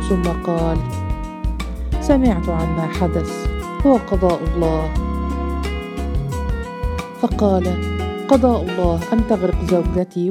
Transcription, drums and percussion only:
0.09 closed hi-hat, shaker
0.24 finger snap, cross-stick, closed hi-hat, shaker
0.42 shaker
0.57 closed hi-hat, shaker
0.76 kick, cross-stick, shaker
0.89 closed hi-hat, shaker
1.10 kick, shaker
1.23 closed hi-hat
1.44 kick, shaker
1.60 finger snap, cross-stick, closed hi-hat, shaker
1.75 shaker
1.92 kick, closed hi-hat, shaker
2.10 kick, shaker
2.25 kick, closed hi-hat, shaker
2.43 closed hi-hat, shaker
2.59 closed hi-hat, shaker
2.78 closed hi-hat, shaker
2.93 finger snap, cross-stick, closed hi-hat, shaker
3.12 shaker
3.27 closed hi-hat, shaker
3.45 kick, cross-stick, shaker
3.59 closed hi-hat, shaker
3.80 kick, shaker
3.93 closed hi-hat
4.14 kick, shaker
4.29 finger snap, cross-stick, closed hi-hat, shaker
4.45 kick, shaker
4.62 closed hi-hat, shaker
4.79 shaker
4.95 kick, closed hi-hat, shaker
5.14 shaker
5.30 closed hi-hat, shaker
5.49 shaker
5.63 finger snap, cross-stick, closed hi-hat, shaker
5.82 shaker
5.97 closed hi-hat, shaker
6.15 kick, shaker
6.29 closed hi-hat, shaker
6.49 kick, shaker
6.63 closed hi-hat
6.83 kick, shaker
6.98 finger snap, cross-stick, closed hi-hat, shaker
7.14 shaker
7.31 kick, closed hi-hat, shaker
7.48 shaker
7.64 closed hi-hat, shaker
7.82 closed hi-hat, shaker
7.99 closed hi-hat, shaker
8.18 shaker
8.32 finger snap, cross-stick, closed hi-hat, shaker
8.50 shaker
8.67 open hi-hat, shaker
8.84 kick, shaker
8.98 closed hi-hat, shaker
9.18 kick, shaker
9.32 closed hi-hat
9.52 kick, shaker
9.68 finger snap, cross-stick, closed hi-hat, shaker
9.84 kick, shaker

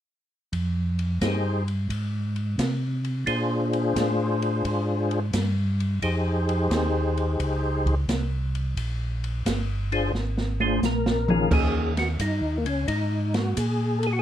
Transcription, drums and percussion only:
0.53 kick, ride
0.99 ride
1.21 kick, snare, hi-hat pedal, ride
1.68 ride
1.90 kick, ride
2.36 ride
2.58 kick, snare, hi-hat pedal, ride
3.05 ride
3.27 kick, ride
3.73 ride
3.96 kick, snare, hi-hat pedal, ride
4.42 ride
4.65 kick, ride
5.11 ride
5.33 kick, snare, hi-hat pedal, ride
5.80 ride
6.02 kick, ride
6.49 ride
6.71 kick, snare, hi-hat pedal, ride
7.17 ride
7.40 kick, ride
7.86 kick, ride
8.08 kick, snare, hi-hat pedal, ride
8.55 ride
8.77 kick, ride
9.24 ride
9.46 kick, snare, hi-hat pedal, ride
9.92 ride
10.15 snare
10.38 snare
10.60 high tom
10.83 snare, hi-hat pedal
11.06 snare
11.28 mid tom
11.51 kick, crash
11.97 snare, ride
12.20 kick, hi-hat pedal, ride
12.66 ride
12.88 kick, ride
13.34 snare, ride
13.57 kick, hi-hat pedal, ride
14.03 ride

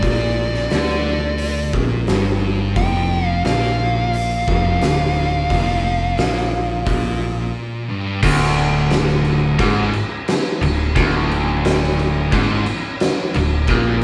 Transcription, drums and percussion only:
0.02 kick, open hi-hat
0.54 snare
0.70 snare, open hi-hat
0.89 snare
1.38 open hi-hat
1.73 kick
2.07 snare, open hi-hat
2.76 kick, open hi-hat
3.45 snare, open hi-hat
3.63 snare
4.13 open hi-hat
4.48 kick
4.82 snare, open hi-hat
5.50 kick, open hi-hat
6.18 snare, open hi-hat
6.37 snare
6.86 kick, open hi-hat
8.23 kick, crash
8.56 crash
8.90 snare, crash
9.09 snare
9.25 crash
9.59 kick, crash
9.93 crash
10.28 snare, crash
10.62 crash
10.96 kick, crash
11.31 crash
11.65 snare, crash
11.83 snare
11.99 crash
12.32 kick, crash
12.66 crash
13.00 snare, crash
13.34 crash
13.67 kick, crash

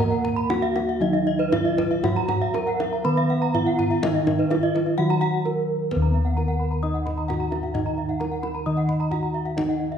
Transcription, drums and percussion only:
0.12 kendang slap
0.25 kendang slap, kendang low
0.50 kendang high
0.76 kendang slap, kendang high
1.02 kendang slap
1.14 kendang slap
1.53 kendang slap, kendang high, kendang low
1.78 kendang high, kendang low
1.91 kendang slap
2.04 kendang high, kendang low
2.16 kendang slap
2.28 kendang slap, kendang high, kendang low
2.54 kendang high
2.80 kendang slap, kendang high
3.05 kendang slap
3.18 kendang slap
3.54 kendang slap, kendang low
3.79 kendang low
3.92 kendang slap
4.03 kendang high, kendang low
4.15 kendang slap
4.27 kendang slap, kendang high, kendang low
4.39 kendang slap
4.51 kendang high
4.76 kendang slap, kendang high
4.98 kendang slap
5.10 kendang slap
5.22 kendang slap
5.91 kendang low
6.04 kendang slap
6.72 kendang slap
6.95 kendang slap
7.07 kendang high, kendang low
7.18 kendang slap
7.30 kendang high, kendang low
7.52 kendang high
7.63 kendang slap
7.75 kendang low
7.87 kendang slap
8.09 kendang slap
8.21 kendang high
8.43 kendang high
8.55 kendang slap
8.77 kendang slap
8.89 kendang low
9.01 kendang slap
9.12 kendang low
9.46 kendang slap
9.58 kendang low
9.70 kendang slap
9.92 kendang slap

